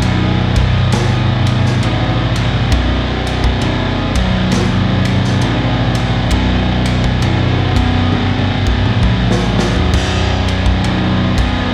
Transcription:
Already playing: B1 F#2 B2
0.02 F#1 B1 F#2 B2, ride
0.56 B1 F#2 B2, kick, ride
0.92 G1 B1 F#2 B2, snare, ride
1.47 ride
1.66 snare
1.81 A1 B1 F#2 B2, ride
2.36 B1 F#2 B2, ride
2.72 B0 B1 F#2 B2, kick, ride
3.27 ride
3.44 kick
3.61 F#1 B1 F#2 B2, ride
4.15 B1 F#2 B2, kick, ride
4.52 G1 B1 F#2 B2, snare, ride
5.05 ride
5.24 snare
5.41 A1 B1 F#2 B2, ride
5.95 B1 F#2 B2, ride
6.31 B0 B1 F#2 B2, kick, ride
6.86 ride
7.04 kick
7.21 F#1 B1 F#2 B2, ride
7.74 B1 F#2 B2, kick, ride
7.78 B2
8.12 G1 B1 F#2 B2, high tom
8.39 high tom
8.67 kick
8.86 mid tom
9.03 A1 B1 F#2 B2, kick
9.31 snare
9.56 B1 F#2 B2, snare
9.76 floor tom
9.93 B0 B1 F#2 B2, kick, crash
10.48 ride
10.66 kick
10.83 F#1 B1 F#2 B2, ride
11.37 B1 F#2 B2, kick, ride

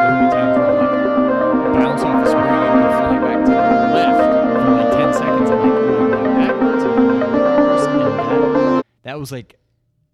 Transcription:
Already playing: C2 C3 C4 G4 C5 F5
0.06 A#3 G4
0.16 D#4
0.20 C4
0.32 C5 D#5
0.44 D#5
0.56 C4 D5
0.69 C5
0.81 C4
0.93 C5
1.05 G4
1.17 C4
1.28 C5
1.41 D#5
1.53 C4 A#4
1.65 C5
1.77 C4
1.90 C5
2.02 G4
2.14 C4
2.26 C5 D#5
2.38 D#5
2.50 C4
2.62 C5
2.74 C4
2.86 C5
2.98 G4
3.10 C4
3.22 C5
3.35 D#5
3.47 C4 F5
3.59 C5
3.71 C4
3.83 C5
3.95 G4
4.07 C4
4.19 C5 D#5
4.31 D#5
4.36 D#5
4.43 C4 D5
4.55 C5
4.67 C4
4.80 C5
4.92 G4
5.04 C4
5.16 C5
5.28 D#5
5.40 C4 A4
5.52 C5
5.64 C4
5.76 C5
5.89 G4
6.00 C4
6.12 G4 C5
6.25 D#5
6.37 C4
6.49 C5
6.61 C4 A#4
6.74 C5
6.85 G4
6.97 C4
7.10 C5
7.21 D#5
7.33 D2 D3 D4 D5
7.46 D5
7.58 D4
7.70 D5
7.82 A4
7.90 A4
7.94 D4 F4
8.06 A4 C5
8.18 F5
8.30 D4 A#4
8.43 D5
8.55 D4 C5
8.67 D5
8.79 A4

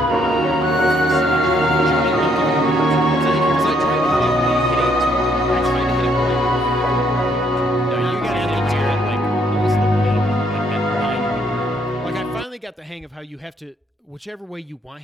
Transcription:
Already playing: G#2 C#3 B3 F4 B4 B5
0.09 D#2 D#3 F#3 A#3 C#4 F#4 A#4 C#5 A#5
0.35 C#4
0.45 C#4
0.60 A#3 F#5 F#6
0.79 A#4
0.85 C#4
1.10 A#3 C#4 C#5 F5 F6
1.34 C#4
1.45 A#2
1.60 A#3 A#4
1.79 C#4
1.85 C#4
2.11 A#2 A#3 A#4 D#5 D#6
2.37 C#4
2.45 C#4
2.63 A#3 C#5 C#6
2.79 A#4
2.89 C#4
3.13 A#3 C#4 F4 C#5
3.40 C#4
3.46 A#2
3.63 A#3 D#4 D#5 D#6
3.80 C#4
3.91 C#4
4.12 B1 B2 F#3 B3 C#4 F#4
4.39 C#4
4.46 C#4
4.64 B3 F4
4.80 B4
4.91 C#4
5.14 B3 C#4 F#4 B4
5.40 C#4
5.48 F#2
5.65 B3 C#5 C#6
5.82 C#4
5.91 C#4
6.15 F#2 B3 G#4 B4 B5
6.42 C#4
6.49 C#4
6.67 B3
6.84 B4
6.91 C#4
7.17 B3 C#4 F#4 B4 D#5 B5
7.44 C#4
7.53 F#2
7.68 B3 F#4
7.87 C#4
7.95 C#4
8.20 G#1 G#2 F#3 B3 D#4 F4 F#4 G#4 F5 G#5
8.55 D#4
8.71 D#5
8.89 B4
9.22 B3 D#4 F#4 F#5
9.56 D#3
9.91 D#4
10.24 D#3 G#4 D#5 F5
10.59 D#4
10.94 B4
11.29 B1 B2 D#4 G#4 C#5
11.67 D#3
11.85 D#4 F#4 D#5
12.04 D#4

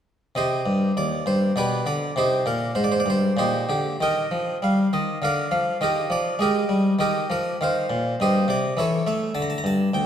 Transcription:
0.35 C3 G4 C5 D#5
0.66 G2
0.97 D#2 D5
1.26 G2 C5
1.56 B2 G4 B4 D5
1.86 D3 D5
2.16 C3 D#4 G4 C5
2.46 A#2 A#4
2.75 G#2 C5
2.84 D5
2.92 C5
3.00 D5
3.06 G2
3.10 C5
3.37 A#2 D#4 G4 C5
3.69 D3 G4
4.00 D#3 A#4 D#5 G5
4.31 F3
4.62 G3 F5
4.93 D#3 D#5
5.22 D3 A#4 D5 F5
5.51 F3 F5
5.81 D#3 G4 A#4 D#5
6.10 F3 D5
6.39 G#3 G4 A#4 D#5
6.69 G3
6.99 D#3 G4 A#4 D#5
7.30 F3 A#4
7.61 D#3 C5 F5
7.90 A#2
8.20 G2 G4 C5 D#5
8.48 C3 D5
8.77 E3 A4 C#5 E5
9.07 A3 E5
9.35 D3 A5
9.42 A#5
9.50 A5
9.58 A#5
9.64 G2 A5
9.94 D2 G5

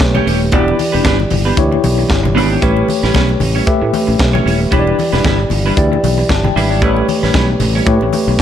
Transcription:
Already playing: A3 G4 B4 C#5
0.00 B1, muted clean electric guitar stroke, kick, snare, closed hi-hat, muted conga
0.15 A3 C#4 G4 C#5, muted conga, high conga, low conga
0.26 D#1 A3 C#4 G4 C#5, open hi-hat
0.41 muted clean electric guitar stroke
0.52 E1 E3 B3 D4 E4 F#4 G4 B4 D5, kick, closed hi-hat, muted conga
0.59 G4
0.68 muted conga
0.78 muted clean electric guitar stroke, open hi-hat, high conga
0.92 E1 B3 D4 G4 B4
1.03 G1 B3 D4 G4 B4, kick, snare, closed hi-hat, high conga
1.19 muted clean electric guitar stroke, muted conga
1.30 G1, muted clean electric guitar stroke, open hi-hat, high conga, low conga
1.45 B3 D4 G4 B4
1.56 D2 E3 E4 G4 C#5, muted clean electric guitar stroke, kick, closed hi-hat, muted conga
1.72 muted clean electric guitar stroke, muted conga
1.84 B1, open hi-hat, high conga
1.98 muted clean electric guitar stroke
2.09 G1, muted clean electric guitar stroke, kick, snare, muted conga
2.23 muted clean electric guitar stroke, high conga, low conga
2.35 G#1 B3 D4 G4 B4, open hi-hat
2.50 B3 D4 G4 C#5
2.61 A1 G3 A3 C#4 E4 G4 B4 C#5, kick, closed hi-hat
2.76 muted conga
2.88 muted clean electric guitar stroke, open hi-hat, high conga
3.03 A1 G3 C#4 E4 B4, snare
3.14 B1 G3 C#4 E4 B4, kick, snare, closed hi-hat, muted conga, high conga
3.29 muted clean electric guitar stroke, muted conga
3.40 A1, muted clean electric guitar stroke, open hi-hat, high conga, low conga
3.55 G3 C#4 E4 C#5
3.66 A3 G4 B4 E5, muted clean electric guitar stroke, muted fingered electric bass stroke, kick, closed hi-hat
3.82 A2, muted clean electric guitar stroke
3.93 open hi-hat, high conga
4.07 A1, muted clean electric guitar stroke
4.19 B1, muted clean electric guitar stroke, kick, snare, closed hi-hat
4.33 G3 C#4 E4 C#5, muted conga, high conga, low conga
4.46 D#1 G3 C#4 E4 C#5, open hi-hat
4.60 muted clean electric guitar stroke
4.71 E1 E3 G3 D4 E4 G4 B4 C#5, kick, closed hi-hat, muted conga
4.79 D5
4.87 muted conga
4.98 muted clean electric guitar stroke, open hi-hat, high conga
5.12 E1 G3 D4 E4 B4, snare
5.24 G1 G3 D4 E4 B4, kick, snare, closed hi-hat, muted conga, high conga
5.39 muted clean electric guitar stroke
5.50 G1, muted clean electric guitar stroke, open hi-hat, high conga, low conga
5.66 G3 D4 E4 B4
5.76 D2 E3 E4 G4 D5, muted clean electric guitar stroke, kick, closed hi-hat
5.92 muted clean electric guitar stroke, muted conga
6.03 B1, open hi-hat, high conga
6.18 muted clean electric guitar stroke
6.29 G1 A5, muted clean electric guitar stroke, kick, snare, closed hi-hat, muted conga
6.44 G5, muted clean electric guitar stroke, high conga, low conga
6.56 G#1 G3 D4 E4 B4 E5, open hi-hat
6.71 G3 D4 E4 C#5 D5
6.81 A1 G3 A3 C#4 E4 G4 B4 C#5, kick, closed hi-hat, muted conga
6.96 muted conga
7.07 muted clean electric guitar stroke, open hi-hat, high conga
7.23 A1 G3 C#4 E4 B4, snare
7.34 B1 G3 C#4 E4 B4, kick, snare, closed hi-hat, high conga
7.49 muted clean electric guitar stroke
7.60 A1, muted clean electric guitar stroke, open hi-hat, high conga, low conga
7.75 G3 C#4 E4 C#5
7.85 A2 A3 G4 B4 C#5, muted clean electric guitar stroke, kick, muted conga
8.01 A1, muted clean electric guitar stroke, muted conga
8.13 open hi-hat, high conga
8.28 B1, muted clean electric guitar stroke

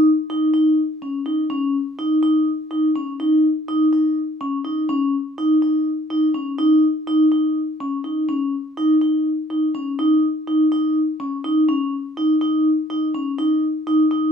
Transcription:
0.30 D#4
0.54 D#4
1.02 C#4
1.26 D#4
1.50 C#4
1.99 D#4
2.23 D#4
2.71 D#4
2.96 C#4
3.20 D#4
3.68 D#4
3.93 D#4
4.41 C#4
4.65 D#4
4.89 C#4
5.38 D#4
5.62 D#4
6.10 D#4
6.35 C#4
6.58 D#4
7.07 D#4
7.32 D#4
7.81 C#4
8.04 D#4
8.29 C#4
8.77 D#4
9.01 D#4
9.50 D#4
9.75 C#4
9.99 D#4
10.48 D#4
10.72 D#4
11.20 C#4
11.44 D#4
11.69 C#4
12.17 D#4
12.41 D#4
12.90 D#4
13.14 C#4
13.38 D#4
13.87 D#4
14.11 D#4

